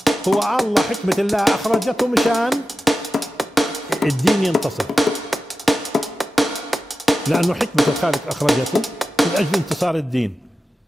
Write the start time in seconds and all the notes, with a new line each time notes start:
0.07 snare, closed hi-hat
0.24 closed hi-hat
0.32 closed hi-hat, high bongo
0.42 closed hi-hat
0.59 kick, closed hi-hat
0.77 snare, closed hi-hat
0.94 closed hi-hat
1.12 kick, closed hi-hat
1.29 closed hi-hat
1.39 closed hi-hat
1.47 snare, closed hi-hat
1.64 closed hi-hat
1.74 closed hi-hat, high bongo
1.82 closed hi-hat
1.99 kick, closed hi-hat
2.17 snare, closed hi-hat
2.26 high bongo
2.35 closed hi-hat
2.52 kick, closed hi-hat
2.70 closed hi-hat
2.79 closed hi-hat
2.87 snare, closed hi-hat
3.05 closed hi-hat
3.14 closed hi-hat, high bongo
3.22 closed hi-hat
3.40 kick, closed hi-hat
3.57 snare, closed hi-hat
3.75 closed hi-hat
3.92 kick, closed hi-hat
4.02 high bongo
4.10 closed hi-hat
4.19 closed hi-hat
4.27 snare, closed hi-hat
4.45 closed hi-hat
4.54 closed hi-hat, high bongo
4.63 closed hi-hat
4.80 kick, closed hi-hat
4.89 high bongo
4.98 snare, closed hi-hat
5.07 high bongo
5.15 closed hi-hat
5.33 kick, closed hi-hat
5.50 closed hi-hat
5.60 closed hi-hat
5.68 snare, closed hi-hat
5.85 closed hi-hat
5.95 closed hi-hat, high bongo
6.03 closed hi-hat
6.20 kick, closed hi-hat
6.38 snare, closed hi-hat
6.56 closed hi-hat
6.73 kick, closed hi-hat
6.91 closed hi-hat
7.00 closed hi-hat
7.08 snare, closed hi-hat
7.26 closed hi-hat
7.34 closed hi-hat, high bongo
7.43 closed hi-hat
7.61 kick, closed hi-hat
7.78 snare, closed hi-hat
7.88 high bongo
7.96 closed hi-hat
8.13 kick, closed hi-hat
8.31 closed hi-hat
8.40 closed hi-hat
8.49 snare, closed hi-hat
8.66 closed hi-hat
8.75 closed hi-hat, high bongo
8.84 closed hi-hat
9.01 kick, closed hi-hat
9.19 snare, closed hi-hat
9.36 closed hi-hat
9.54 kick, closed hi-hat
9.71 kick, closed hi-hat
9.81 closed hi-hat